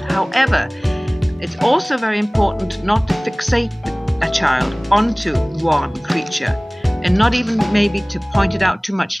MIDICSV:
0, 0, Header, 1, 4, 480
1, 0, Start_track
1, 0, Key_signature, 3, "minor"
1, 0, Tempo, 750000
1, 1503, Time_signature, 4, 2, 24, 8
1, 5580, End_track
2, 0, Start_track
2, 0, Title_t, "Upright piano"
2, 0, Program_c, 0, 0
2, 0, Note_on_c, 0, 54, 53
2, 0, Note_on_c, 0, 59, 46
2, 48, Note_on_c, 0, 73, 77
2, 62, Note_on_c, 0, 64, 65
2, 255, Note_off_c, 0, 64, 0
2, 256, Note_on_c, 0, 70, 61
2, 269, Note_off_c, 0, 73, 0
2, 291, Note_on_c, 0, 71, 73
2, 296, Note_off_c, 0, 70, 0
2, 304, Note_on_c, 0, 62, 61
2, 513, Note_off_c, 0, 54, 0
2, 515, Note_off_c, 0, 59, 0
2, 527, Note_off_c, 0, 62, 0
2, 533, Note_on_c, 0, 74, 85
2, 535, Note_on_c, 0, 54, 55
2, 539, Note_on_c, 0, 56, 47
2, 543, Note_on_c, 0, 62, 59
2, 545, Note_off_c, 0, 71, 0
2, 545, Note_on_c, 0, 66, 70
2, 882, Note_off_c, 0, 54, 0
2, 884, Note_off_c, 0, 56, 0
2, 887, Note_off_c, 0, 62, 0
2, 999, Note_off_c, 0, 66, 0
2, 1013, Note_on_c, 0, 78, 97
2, 1025, Note_on_c, 0, 71, 72
2, 1032, Note_off_c, 0, 74, 0
2, 1472, Note_off_c, 0, 78, 0
2, 1479, Note_off_c, 0, 71, 0
2, 1496, Note_on_c, 0, 76, 82
2, 1502, Note_on_c, 0, 68, 57
2, 1505, Note_on_c, 0, 57, 46
2, 1507, Note_on_c, 0, 64, 60
2, 1510, Note_on_c, 0, 69, 72
2, 1846, Note_off_c, 0, 68, 0
2, 1847, Note_off_c, 0, 57, 0
2, 1849, Note_off_c, 0, 64, 0
2, 1961, Note_off_c, 0, 69, 0
2, 1977, Note_on_c, 0, 78, 89
2, 1989, Note_on_c, 0, 69, 75
2, 1994, Note_off_c, 0, 76, 0
2, 2440, Note_off_c, 0, 69, 0
2, 2453, Note_on_c, 0, 79, 82
2, 2456, Note_on_c, 0, 55, 44
2, 2460, Note_on_c, 0, 58, 49
2, 2464, Note_on_c, 0, 61, 54
2, 2465, Note_on_c, 0, 70, 61
2, 2474, Note_off_c, 0, 78, 0
2, 2687, Note_off_c, 0, 70, 0
2, 2695, Note_on_c, 0, 76, 102
2, 2706, Note_off_c, 0, 79, 0
2, 2711, Note_on_c, 0, 67, 62
2, 2803, Note_off_c, 0, 55, 0
2, 2805, Note_off_c, 0, 58, 0
2, 2807, Note_off_c, 0, 61, 0
2, 2936, Note_on_c, 0, 55, 54
2, 2940, Note_on_c, 0, 59, 52
2, 2946, Note_on_c, 0, 61, 65
2, 3283, Note_off_c, 0, 55, 0
2, 3285, Note_off_c, 0, 59, 0
2, 3288, Note_off_c, 0, 61, 0
2, 3401, Note_off_c, 0, 67, 0
2, 3404, Note_off_c, 0, 76, 0
2, 3414, Note_on_c, 0, 76, 84
2, 3416, Note_on_c, 0, 54, 50
2, 3421, Note_on_c, 0, 59, 45
2, 3424, Note_on_c, 0, 64, 60
2, 3425, Note_on_c, 0, 69, 70
2, 3469, Note_off_c, 0, 76, 0
2, 3479, Note_off_c, 0, 69, 0
2, 3654, Note_on_c, 0, 80, 85
2, 3664, Note_on_c, 0, 71, 64
2, 3887, Note_off_c, 0, 71, 0
2, 3896, Note_on_c, 0, 78, 91
2, 3905, Note_on_c, 0, 69, 64
2, 3906, Note_off_c, 0, 80, 0
2, 4127, Note_off_c, 0, 69, 0
2, 4138, Note_on_c, 0, 76, 75
2, 4147, Note_off_c, 0, 78, 0
2, 4149, Note_on_c, 0, 68, 66
2, 4354, Note_off_c, 0, 54, 0
2, 4356, Note_off_c, 0, 59, 0
2, 4358, Note_off_c, 0, 64, 0
2, 4370, Note_off_c, 0, 68, 0
2, 4377, Note_on_c, 0, 78, 78
2, 4378, Note_on_c, 0, 54, 50
2, 4384, Note_on_c, 0, 56, 48
2, 4386, Note_on_c, 0, 71, 53
2, 4388, Note_off_c, 0, 76, 0
2, 4388, Note_on_c, 0, 62, 52
2, 4724, Note_off_c, 0, 54, 0
2, 4727, Note_off_c, 0, 56, 0
2, 4729, Note_off_c, 0, 62, 0
2, 4834, Note_off_c, 0, 78, 0
2, 4839, Note_off_c, 0, 71, 0
2, 4856, Note_on_c, 0, 80, 105
2, 4859, Note_on_c, 0, 53, 53
2, 4864, Note_on_c, 0, 59, 51
2, 4869, Note_on_c, 0, 62, 60
2, 4870, Note_on_c, 0, 71, 75
2, 5204, Note_off_c, 0, 53, 0
2, 5207, Note_off_c, 0, 59, 0
2, 5210, Note_off_c, 0, 62, 0
2, 5321, Note_off_c, 0, 71, 0
2, 5337, Note_on_c, 0, 76, 96
2, 5342, Note_on_c, 0, 68, 51
2, 5346, Note_on_c, 0, 57, 45
2, 5351, Note_on_c, 0, 64, 61
2, 5351, Note_on_c, 0, 69, 65
2, 5354, Note_off_c, 0, 80, 0
2, 5580, Note_off_c, 0, 57, 0
2, 5580, Note_off_c, 0, 64, 0
2, 5580, Note_off_c, 0, 68, 0
2, 5580, Note_off_c, 0, 69, 0
2, 5580, Note_off_c, 0, 76, 0
2, 5580, End_track
3, 0, Start_track
3, 0, Title_t, "Upright bass"
3, 0, Program_c, 1, 32
3, 307, Note_on_c, 1, 42, 82
3, 523, Note_off_c, 1, 42, 0
3, 539, Note_on_c, 1, 40, 97
3, 995, Note_off_c, 1, 40, 0
3, 1503, Note_on_c, 1, 30, 87
3, 1869, Note_off_c, 1, 30, 0
3, 1894, Note_on_c, 1, 30, 84
3, 1975, Note_off_c, 1, 30, 0
3, 2229, Note_on_c, 1, 33, 90
3, 2444, Note_off_c, 1, 33, 0
3, 2465, Note_on_c, 1, 33, 102
3, 2918, Note_off_c, 1, 33, 0
3, 2940, Note_on_c, 1, 33, 96
3, 3396, Note_off_c, 1, 33, 0
3, 3422, Note_on_c, 1, 38, 93
3, 3789, Note_off_c, 1, 38, 0
3, 3812, Note_on_c, 1, 38, 79
3, 3893, Note_off_c, 1, 38, 0
3, 4147, Note_on_c, 1, 42, 90
3, 4363, Note_off_c, 1, 42, 0
3, 4378, Note_on_c, 1, 40, 104
3, 4835, Note_off_c, 1, 40, 0
3, 4859, Note_on_c, 1, 37, 83
3, 5316, Note_off_c, 1, 37, 0
3, 5345, Note_on_c, 1, 30, 93
3, 5580, Note_off_c, 1, 30, 0
3, 5580, End_track
4, 0, Start_track
4, 0, Title_t, "Drums"
4, 61, Note_on_c, 9, 42, 88
4, 63, Note_on_c, 9, 38, 121
4, 125, Note_off_c, 9, 42, 0
4, 127, Note_off_c, 9, 38, 0
4, 211, Note_on_c, 9, 42, 48
4, 275, Note_off_c, 9, 42, 0
4, 300, Note_on_c, 9, 42, 64
4, 307, Note_on_c, 9, 36, 81
4, 364, Note_off_c, 9, 42, 0
4, 371, Note_off_c, 9, 36, 0
4, 450, Note_on_c, 9, 42, 45
4, 514, Note_off_c, 9, 42, 0
4, 540, Note_on_c, 9, 36, 84
4, 546, Note_on_c, 9, 42, 85
4, 604, Note_off_c, 9, 36, 0
4, 610, Note_off_c, 9, 42, 0
4, 690, Note_on_c, 9, 42, 57
4, 691, Note_on_c, 9, 36, 73
4, 754, Note_off_c, 9, 42, 0
4, 755, Note_off_c, 9, 36, 0
4, 783, Note_on_c, 9, 36, 84
4, 789, Note_on_c, 9, 42, 61
4, 847, Note_off_c, 9, 36, 0
4, 853, Note_off_c, 9, 42, 0
4, 940, Note_on_c, 9, 38, 30
4, 940, Note_on_c, 9, 42, 46
4, 1004, Note_off_c, 9, 38, 0
4, 1004, Note_off_c, 9, 42, 0
4, 1030, Note_on_c, 9, 42, 95
4, 1031, Note_on_c, 9, 38, 117
4, 1094, Note_off_c, 9, 42, 0
4, 1095, Note_off_c, 9, 38, 0
4, 1181, Note_on_c, 9, 42, 56
4, 1245, Note_off_c, 9, 42, 0
4, 1264, Note_on_c, 9, 42, 70
4, 1328, Note_off_c, 9, 42, 0
4, 1420, Note_on_c, 9, 42, 46
4, 1484, Note_off_c, 9, 42, 0
4, 1504, Note_on_c, 9, 36, 102
4, 1504, Note_on_c, 9, 42, 73
4, 1568, Note_off_c, 9, 36, 0
4, 1568, Note_off_c, 9, 42, 0
4, 1661, Note_on_c, 9, 42, 47
4, 1725, Note_off_c, 9, 42, 0
4, 1741, Note_on_c, 9, 42, 81
4, 1805, Note_off_c, 9, 42, 0
4, 1893, Note_on_c, 9, 42, 48
4, 1895, Note_on_c, 9, 36, 76
4, 1957, Note_off_c, 9, 42, 0
4, 1959, Note_off_c, 9, 36, 0
4, 1982, Note_on_c, 9, 42, 87
4, 1984, Note_on_c, 9, 38, 124
4, 2046, Note_off_c, 9, 42, 0
4, 2048, Note_off_c, 9, 38, 0
4, 2132, Note_on_c, 9, 42, 49
4, 2196, Note_off_c, 9, 42, 0
4, 2223, Note_on_c, 9, 42, 62
4, 2229, Note_on_c, 9, 36, 80
4, 2287, Note_off_c, 9, 42, 0
4, 2293, Note_off_c, 9, 36, 0
4, 2373, Note_on_c, 9, 42, 43
4, 2437, Note_off_c, 9, 42, 0
4, 2470, Note_on_c, 9, 42, 82
4, 2534, Note_off_c, 9, 42, 0
4, 2609, Note_on_c, 9, 42, 59
4, 2612, Note_on_c, 9, 36, 85
4, 2673, Note_off_c, 9, 42, 0
4, 2676, Note_off_c, 9, 36, 0
4, 2709, Note_on_c, 9, 42, 70
4, 2773, Note_off_c, 9, 42, 0
4, 2862, Note_on_c, 9, 42, 48
4, 2926, Note_off_c, 9, 42, 0
4, 2949, Note_on_c, 9, 42, 88
4, 2950, Note_on_c, 9, 38, 116
4, 3013, Note_off_c, 9, 42, 0
4, 3014, Note_off_c, 9, 38, 0
4, 3100, Note_on_c, 9, 42, 58
4, 3164, Note_off_c, 9, 42, 0
4, 3183, Note_on_c, 9, 42, 74
4, 3247, Note_off_c, 9, 42, 0
4, 3340, Note_on_c, 9, 42, 46
4, 3404, Note_off_c, 9, 42, 0
4, 3424, Note_on_c, 9, 36, 103
4, 3426, Note_on_c, 9, 42, 72
4, 3488, Note_off_c, 9, 36, 0
4, 3490, Note_off_c, 9, 42, 0
4, 3580, Note_on_c, 9, 42, 47
4, 3644, Note_off_c, 9, 42, 0
4, 3660, Note_on_c, 9, 42, 77
4, 3724, Note_off_c, 9, 42, 0
4, 3813, Note_on_c, 9, 42, 50
4, 3877, Note_off_c, 9, 42, 0
4, 3902, Note_on_c, 9, 42, 88
4, 3903, Note_on_c, 9, 38, 110
4, 3966, Note_off_c, 9, 42, 0
4, 3967, Note_off_c, 9, 38, 0
4, 4051, Note_on_c, 9, 42, 50
4, 4115, Note_off_c, 9, 42, 0
4, 4138, Note_on_c, 9, 42, 58
4, 4147, Note_on_c, 9, 36, 74
4, 4202, Note_off_c, 9, 42, 0
4, 4211, Note_off_c, 9, 36, 0
4, 4292, Note_on_c, 9, 42, 46
4, 4356, Note_off_c, 9, 42, 0
4, 4380, Note_on_c, 9, 36, 99
4, 4386, Note_on_c, 9, 42, 82
4, 4444, Note_off_c, 9, 36, 0
4, 4450, Note_off_c, 9, 42, 0
4, 4527, Note_on_c, 9, 42, 60
4, 4531, Note_on_c, 9, 36, 82
4, 4591, Note_off_c, 9, 42, 0
4, 4595, Note_off_c, 9, 36, 0
4, 4623, Note_on_c, 9, 36, 97
4, 4629, Note_on_c, 9, 42, 70
4, 4687, Note_off_c, 9, 36, 0
4, 4693, Note_off_c, 9, 42, 0
4, 4781, Note_on_c, 9, 38, 29
4, 4781, Note_on_c, 9, 42, 46
4, 4845, Note_off_c, 9, 38, 0
4, 4845, Note_off_c, 9, 42, 0
4, 4869, Note_on_c, 9, 42, 99
4, 4870, Note_on_c, 9, 38, 113
4, 4933, Note_off_c, 9, 42, 0
4, 4934, Note_off_c, 9, 38, 0
4, 5019, Note_on_c, 9, 42, 57
4, 5083, Note_off_c, 9, 42, 0
4, 5103, Note_on_c, 9, 42, 69
4, 5167, Note_off_c, 9, 42, 0
4, 5259, Note_on_c, 9, 42, 46
4, 5323, Note_off_c, 9, 42, 0
4, 5343, Note_on_c, 9, 42, 71
4, 5344, Note_on_c, 9, 36, 105
4, 5407, Note_off_c, 9, 42, 0
4, 5408, Note_off_c, 9, 36, 0
4, 5501, Note_on_c, 9, 42, 45
4, 5565, Note_off_c, 9, 42, 0
4, 5580, End_track
0, 0, End_of_file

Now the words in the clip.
However, it's also very important not to fixate the, a child onto one creature and not even maybe to point it out too much.